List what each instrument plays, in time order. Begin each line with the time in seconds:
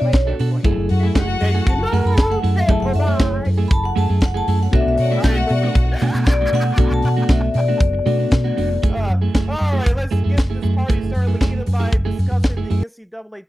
Already playing: tine electric piano B3 F#4 A4 D5
0.01 fingered electric bass B2, vibraphone C#5, muted clean electric guitar stroke
0.13 fingered electric bass B1, muted clean electric guitar stroke, kick, snare, closed hi-hat
0.27 clean electric guitar D4 F#4 A4
0.39 fingered electric bass B2, clean electric guitar D4 F#4 A4, open hi-hat
0.52 muted clean electric guitar stroke
0.63 fingered electric bass F#1, tine electric piano F#3 E4 G#4 A4, clean electric guitar A3 E4 G#4, kick, closed hi-hat
0.78 fingered electric bass F#1
0.89 fingered electric bass F#2, string section F#4 F#5, muted clean electric guitar stroke, open hi-hat
1.03 clean electric guitar A3 E4 G#4, string section E4 E5
1.15 fingered electric bass F#1, clean electric guitar A3 E4 G#4, string section F#4 F#5, kick, snare, closed hi-hat
1.29 muted clean electric guitar stroke
1.40 fingered electric bass F#2, muted clean electric guitar stroke, open hi-hat
1.55 clean electric guitar A3 E4 G#4
1.67 fingered electric bass F#1, vibraphone A5, muted clean electric guitar stroke, kick, closed hi-hat
1.80 muted clean electric guitar stroke
1.93 fingered electric bass F#2, clean electric guitar A3 E4 G#4, vibraphone F#5, open hi-hat
2.05 fingered electric bass F#2, clean electric guitar A3 E4 G#4, vibraphone B5
2.17 fingered electric bass F#1, vibraphone A5, muted clean electric guitar stroke, kick, snare, closed hi-hat
2.30 clean electric guitar A3 E4 G#4, vibraphone F#5
2.43 fingered electric bass F#2, clean electric guitar A3 E4 G#4, open hi-hat
2.55 vibraphone E5, muted clean electric guitar stroke
2.67 fingered electric bass F#1, tine electric piano F#3 E4 G#4 A4, clean electric guitar A3 E4 G#4, vibraphone A5, kick, closed hi-hat
2.82 fingered electric bass F#1, vibraphone F#5
2.93 fingered electric bass F#2, vibraphone E5, muted clean electric guitar stroke, open hi-hat
3.07 clean electric guitar A3 E4 G#4, vibraphone C#5
3.20 fingered electric bass F#1, clean electric guitar A3 E4 G#4, kick, snare, closed hi-hat
3.33 muted clean electric guitar stroke
3.45 fingered electric bass F#2, muted clean electric guitar stroke, open hi-hat
3.58 clean electric guitar A3 E4 G#4
3.68 fingered electric bass F#1, vibraphone B5, muted clean electric guitar stroke, kick, closed hi-hat
3.73 vibraphone A5
3.84 vibraphone F#5, muted clean electric guitar stroke
3.96 fingered electric bass F#2, clean electric guitar A3 E4 G#4, vibraphone A5, open hi-hat
4.09 fingered electric bass F#2, clean electric guitar A3 E4 G#4
4.21 fingered electric bass F#1, muted clean electric guitar stroke, kick, snare, closed hi-hat
4.25 vibraphone F#5
4.34 clean electric guitar A3 E4 G#4, vibraphone A5
4.48 fingered electric bass F#2, clean electric guitar A3 E4 G#4, open hi-hat
4.60 vibraphone F#5, muted clean electric guitar stroke
4.71 fingered electric bass B1, clean electric guitar A3 D4 F#4, tine electric piano B3 F#4 A4 C#5, kick, closed hi-hat
4.76 vibraphone E5
4.81 tine electric piano D5
4.86 fingered electric bass B1, vibraphone E5
4.98 fingered electric bass B2, string section F#4 F#5, vibraphone C#5 D5, muted clean electric guitar stroke, open hi-hat
5.11 clean electric guitar A3 D4 F#4, string section E4 E5, vibraphone F#5
5.24 fingered electric bass B1, clean electric guitar A3 D4 F#4, string section F#4 F#5, vibraphone F#5, kick, snare, closed hi-hat
5.38 vibraphone E5, muted clean electric guitar stroke
5.49 fingered electric bass B2, vibraphone D5, muted clean electric guitar stroke, open hi-hat
5.63 clean electric guitar A3 D4 F#4
5.75 fingered electric bass B1, kick, closed hi-hat
5.89 muted clean electric guitar stroke
6.02 fingered electric bass B2, clean electric guitar A3 D4 F#4, open hi-hat
6.14 fingered electric bass B2, clean electric guitar A3 D4 F#4
6.26 fingered electric bass B1, vibraphone D5, muted clean electric guitar stroke, kick, snare, closed hi-hat
6.41 clean electric guitar A3 D4 F#4
6.53 fingered electric bass B2, clean electric guitar A3 D4 F#4, vibraphone F#5, open hi-hat
6.66 muted clean electric guitar stroke
6.76 fingered electric bass B1, clean electric guitar A3 D4 F#4, tine electric piano B3 F#4 A4 D5, kick, closed hi-hat
6.91 fingered electric bass B1, vibraphone A5
7.02 fingered electric bass B2, vibraphone F#5, muted clean electric guitar stroke, open hi-hat
7.17 clean electric guitar A3 D4 F#4
7.29 fingered electric bass B1, clean electric guitar A3 D4 F#4, vibraphone E5, kick, snare, closed hi-hat
7.42 muted clean electric guitar stroke
7.54 fingered electric bass B2, vibraphone D5, muted clean electric guitar stroke, open hi-hat
7.68 clean electric guitar A3 D4 F#4
7.80 fingered electric bass F#1, kick, closed hi-hat
7.93 muted clean electric guitar stroke
8.05 fingered electric bass B2, clean electric guitar A3 D4 F#4, tine electric piano B3 F#4 A4 D5, open hi-hat
8.19 clean electric guitar A3 D4 F#4
8.31 fingered electric bass B2, kick, snare, closed hi-hat
8.44 clean electric guitar A3 D4 F#4
8.57 fingered electric bass F1, clean electric guitar A3 D4 F#4, open hi-hat
8.70 muted clean electric guitar stroke
8.82 fingered electric bass F#1, clean electric guitar A3 E4 G#4, kick, closed hi-hat
8.97 fingered electric bass F#1
9.09 fingered electric bass F#2, muted clean electric guitar stroke
9.22 clean electric guitar A3 E4 G#4
9.34 fingered electric bass F#1, clean electric guitar A3 E4 G#4, kick, snare, closed hi-hat
9.48 muted clean electric guitar stroke
9.60 fingered electric bass F#2, muted clean electric guitar stroke
9.72 clean electric guitar A3 E4 G#4
9.86 fingered electric bass F#1, kick, closed hi-hat
9.99 muted clean electric guitar stroke
10.11 fingered electric bass F#2, clean electric guitar A3 E4 G#4
10.24 fingered electric bass F#2, clean electric guitar A3 E4 G#4
10.37 fingered electric bass F#1, muted clean electric guitar stroke, kick, snare, closed hi-hat
10.50 clean electric guitar A3 E4 G#4
10.62 fingered electric bass F#2, clean electric guitar A3 E4 G#4
10.75 muted clean electric guitar stroke
10.88 fingered electric bass F#1, clean electric guitar A3 E4 G#4, kick, closed hi-hat
11.03 fingered electric bass F#1
11.14 fingered electric bass F#2, muted clean electric guitar stroke, open hi-hat
11.27 clean electric guitar A3 E4 G#4
11.41 fingered electric bass F#1, clean electric guitar A3 E4 G#4, kick, snare, closed hi-hat
11.54 muted clean electric guitar stroke
11.66 fingered electric bass F#2, muted clean electric guitar stroke, open hi-hat
11.79 clean electric guitar A3 E4 G#4
11.92 fingered electric bass F#1, muted clean electric guitar stroke, kick, closed hi-hat
12.05 clean electric guitar A3 E4 G#4
12.19 fingered electric bass F#2, muted clean electric guitar stroke, open hi-hat
12.31 fingered electric bass F#2, muted clean electric guitar stroke
12.43 fingered electric bass F#1, muted clean electric guitar stroke, kick, snare, closed hi-hat
12.57 clean electric guitar A3 E4 G#4
12.70 fingered electric bass F#2, clean electric guitar A3 E4 G#4, open hi-hat